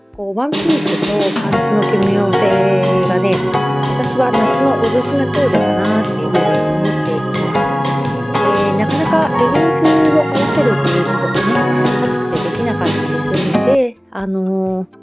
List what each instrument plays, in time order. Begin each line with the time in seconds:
0.52 snare
0.69 snare
0.86 snare
1.02 snare
1.20 snare
1.36 mid tom
1.51 fingered electric bass F#1, tonewheel organ F#3 A#3 C#4 F#4, grand piano C#4 F#4 A#4 F5, kick, closed hi-hat
1.82 cross-stick, closed hi-hat
2.03 fingered electric bass A#1, kick, closed hi-hat
2.33 grand piano C#4 F#4 A#4 F#5, kick, cross-stick, closed hi-hat
2.43 grand piano C#4 F#4 A#4 E5
2.50 fingered electric bass C#2, grand piano F5, kick, closed hi-hat
2.82 cross-stick, closed hi-hat
3.03 fingered electric bass C2, closed hi-hat
3.33 kick, cross-stick, closed hi-hat
3.52 fingered electric bass C#2, grand piano C#3 C#4 G#4 B4 F#5, tonewheel organ F#3 B3 G#4, kick, closed hi-hat
3.83 cross-stick, closed hi-hat
4.04 fingered electric bass B1, kick, closed hi-hat
4.33 grand piano C#4 G#4 B4 F5, kick, cross-stick, closed hi-hat
4.43 grand piano C#4 G#4 B4 E5
4.50 grand piano F5, kick
4.54 fingered electric bass G#1, closed hi-hat
4.83 cross-stick, closed hi-hat
5.04 fingered electric bass G#1, closed hi-hat
5.34 kick, cross-stick, closed hi-hat
5.54 fingered electric bass G#1, grand piano G#2 D#4 G#4 C5 F5, tonewheel organ C4 D#4, kick, closed hi-hat
5.61 grand piano F#5
5.85 cross-stick, closed hi-hat
6.05 fingered electric bass C2, kick, closed hi-hat
6.34 grand piano D#4 G#4 C5 F#5, kick, cross-stick, closed hi-hat
6.44 grand piano D#4 G#4 A#4 G#5
6.51 grand piano C5, kick
6.55 fingered electric bass D#2, closed hi-hat
6.84 cross-stick, closed hi-hat
7.05 fingered electric bass C2, closed hi-hat
7.34 kick, cross-stick, closed hi-hat
7.54 fingered electric bass C#2, grand piano C#3 C#4 G#4 B4 F5, tonewheel organ F3 B3 C#4, kick, closed hi-hat
7.85 cross-stick, closed hi-hat
8.05 fingered electric bass A#1, kick, closed hi-hat
8.34 grand piano C#4 G#4 B4 G#5, kick, cross-stick, closed hi-hat
8.44 grand piano C#4 G#4 B4 C#5
8.55 fingered electric bass G#1, kick, snare
8.89 snare
9.05 fingered electric bass F1, grand piano G#5 B5, mid tom
9.22 floor tom
9.34 grand piano A#5 C#6
9.38 floor tom
9.54 fingered electric bass F#1, grand piano C#4 F#4 A#4 F5, kick, closed hi-hat
9.84 grand piano C#4 F#4 A#4 F5, snare, closed hi-hat
10.05 fingered electric bass A#1, tonewheel organ C#4 A#4 F5, kick, closed hi-hat
10.34 tonewheel organ G#3 A#3 F4, kick, snare, closed hi-hat
10.55 fingered electric bass C#2, tonewheel organ C#4 F4 G#4, kick, closed hi-hat
10.84 tonewheel organ G#4, snare, closed hi-hat
11.05 fingered electric bass C2, tonewheel organ A#4, closed hi-hat
11.35 tonewheel organ F#4 G#4 C#5, kick, snare, closed hi-hat
11.55 fingered electric bass C#2, grand piano C#3 B3 F#4 G#4 C#5, tonewheel organ F#3 B3 D#4, kick, closed hi-hat
11.84 grand piano B3 F#4 G#4 B4, tonewheel organ A#4, snare, closed hi-hat
12.05 fingered electric bass B1, tonewheel organ B3 G#4, kick, closed hi-hat
12.35 kick, snare, closed hi-hat
12.55 fingered electric bass G#1, kick, closed hi-hat
12.84 snare, closed hi-hat
13.05 fingered electric bass G1, closed hi-hat
13.34 kick, snare, closed hi-hat
13.53 fingered electric bass G#1, grand piano G#2 C4 F#4 G#4 D#5, kick, closed hi-hat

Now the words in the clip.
こうワンピースとパンツの組み合わせがね私は夏のおすすめコーデかなっていうふうに思っています。でなかなかレギンスを合わせるということがね暑くてできなかったりするのであのー、